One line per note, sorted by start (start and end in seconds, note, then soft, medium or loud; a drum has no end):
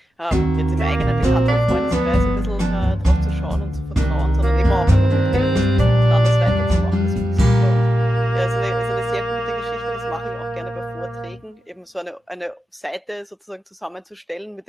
0.31 0.96 D#2 medium
0.31 1.20 D#3 soft
0.31 1.19 A#3 soft
0.31 1.19 C4 soft
0.31 1.20 F#4 medium
0.31 kick soft
0.31 cross-stick medium
0.31 closed hi-hat soft
0.54 closed hi-hat soft
0.77 1.21 A#3 medium
0.77 closed hi-hat soft
1.00 1.21 A#1 medium
1.00 kick soft
1.00 closed hi-hat soft
1.22 1.65 A#1 medium
1.22 1.66 A#2 soft
1.22 1.53 A#3 soft
1.22 1.54 C4 soft
1.22 1.45 C4 medium
1.22 1.54 F#4 soft
1.22 kick soft
1.22 cross-stick soft
1.22 closed hi-hat soft
1.45 1.95 D4 medium
1.45 closed hi-hat soft
1.68 2.11 D2 medium
1.68 1.87 A3 soft
1.68 1.88 C4 soft
1.68 1.88 F#4 soft
1.68 closed hi-hat soft
1.91 2.56 F3 soft
1.91 2.56 B3 soft
1.91 2.38 B3 medium
1.91 2.56 D4 medium
1.91 kick soft
1.91 cross-stick medium
1.91 closed hi-hat soft
2.13 2.78 G1 medium
2.13 3.02 G2 soft
2.13 kick soft
2.13 closed hi-hat soft
2.36 closed hi-hat soft
2.59 2.89 F3 soft
2.59 2.89 B3 soft
2.59 2.89 D4 soft
2.59 cross-stick soft
2.59 closed hi-hat soft
2.82 3.03 D2 medium
2.82 kick soft
2.82 closed hi-hat soft
3.04 3.47 D2 medium
3.04 3.94 D3 soft
3.04 3.66 F3 soft
3.04 3.66 B3 soft
3.04 3.67 D4 soft
3.04 kick soft
3.04 cross-stick soft
3.04 closed hi-hat soft
3.28 closed hi-hat soft
3.50 3.93 D2 medium
3.50 closed hi-hat soft
3.73 kick soft
3.73 closed hi-hat soft
3.96 4.60 C2 medium
3.96 4.85 C3 soft
3.96 4.61 D#3 soft
3.96 4.61 A#3 soft
3.96 4.61 D4 medium
3.96 kick medium
3.96 cross-stick soft
3.96 closed hi-hat soft
4.19 closed hi-hat soft
4.42 4.90 A#3 medium
4.42 closed hi-hat soft
4.64 4.86 G2 medium
4.64 5.06 D#3 soft
4.64 5.07 A#3 medium
4.64 5.07 D4 medium
4.64 kick soft
4.64 closed hi-hat soft
4.87 5.30 G2 medium
4.87 5.77 G2 soft
4.87 5.33 C4 medium
4.87 kick soft
4.87 cross-stick soft
4.87 closed hi-hat soft
5.10 5.52 D#3 soft
5.10 5.52 A#3 soft
5.10 5.52 D4 medium
5.10 closed hi-hat soft
5.32 5.75 G2 medium
5.32 5.75 C4 medium
5.32 closed hi-hat soft
5.55 6.43 G3 medium
5.55 6.43 D4 medium
5.55 6.44 F4 medium
5.55 kick soft
5.55 cross-stick medium
5.55 closed hi-hat soft
5.78 6.43 A#1 medium
5.78 6.67 A#2 soft
5.78 7.12 D4 medium
5.78 kick soft
5.78 closed hi-hat soft
6.01 closed hi-hat soft
6.24 cross-stick soft
6.24 closed hi-hat soft
6.46 6.68 F2 medium
6.46 6.89 G3 soft
6.46 6.89 D4 soft
6.46 6.89 F4 medium
6.46 kick soft
6.46 closed hi-hat soft
6.69 7.12 F2 medium
6.69 7.38 F3 soft
6.69 kick soft
6.69 cross-stick soft
6.69 closed hi-hat soft
6.92 7.37 G3 medium
6.92 7.38 D4 soft
6.92 7.39 F4 medium
6.92 closed hi-hat soft
7.16 7.37 F2 medium
7.16 closed hi-hat soft
7.36 11.32 A#1 medium
7.36 11.34 A#2 medium
7.36 11.36 G3 medium
7.36 11.33 A#3 medium
7.36 kick medium
7.36 crash soft
7.40 11.38 D4 medium
7.40 11.40 F4 medium